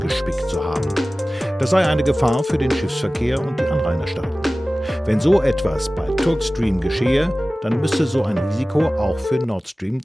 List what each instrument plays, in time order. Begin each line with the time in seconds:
0.10 808-style bass G1, synth keys C5, closed hi-hat
0.32 open hi-hat
0.43 synth keys A#4
0.54 synth keys A4, closed hi-hat
0.76 808-style bass G2, closed hi-hat
0.83 synth keys G4, closed hi-hat
0.90 closed hi-hat
0.97 synth keys A#4, snare, closed hi-hat
1.05 closed hi-hat
1.12 closed hi-hat
1.19 synth keys C5, closed hi-hat
1.41 808-style bass G2, synth keys D5, closed hi-hat
1.63 closed hi-hat
1.84 808-style bass D2, synth keys C5, closed hi-hat
2.06 closed hi-hat
2.16 808-style bass C2, synth keys A#4
2.28 synth keys A4, closed hi-hat
2.33 closed hi-hat
2.39 closed hi-hat
2.44 closed hi-hat
2.50 808-style bass D2, closed hi-hat
2.60 synth keys G4
2.71 synth keys A#4, snare, closed hi-hat
2.82 808-style bass D3
2.93 synth keys A4
3.15 808-style bass C2, closed hi-hat
3.36 808-style bass D3, synth keys G4, closed hi-hat
3.58 808-style bass D2, synth keys C5
3.91 808-style bass F#2, synth keys A#4
4.02 synth keys A4
4.23 808-style bass D2
4.35 synth keys G4
4.45 synth keys A#4, snare
4.67 synth keys C5
4.88 808-style bass D2, synth keys D5
5.10 808-style bass D3
5.21 808-style bass D2
5.32 808-style bass G1, synth keys C5
5.65 synth keys A#4
5.75 synth keys A4
5.97 808-style bass G1
6.08 synth keys G4
6.18 synth keys A#4, snare
6.40 synth keys A4
6.63 808-style bass A#1
6.84 synth keys G4
6.95 808-style bass D3
7.06 808-style bass G1, synth keys C5
7.38 synth keys A#4
7.50 synth keys A4
7.71 808-style bass G2
7.82 synth keys G4
7.93 synth keys A#4, snare
8.14 synth keys C5
8.36 808-style bass G2, synth keys D5
8.79 808-style bass D2, synth keys C5
9.12 808-style bass C2, synth keys A#4
9.24 synth keys A4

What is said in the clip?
gespickt zu haben. Das sei eine Gefahr für den Schiffsverkehr und die Anrainerstaaten. Wenn so etwas bei Turkstream geschehe, dann müsse so ein Risiko auch für Nord Stream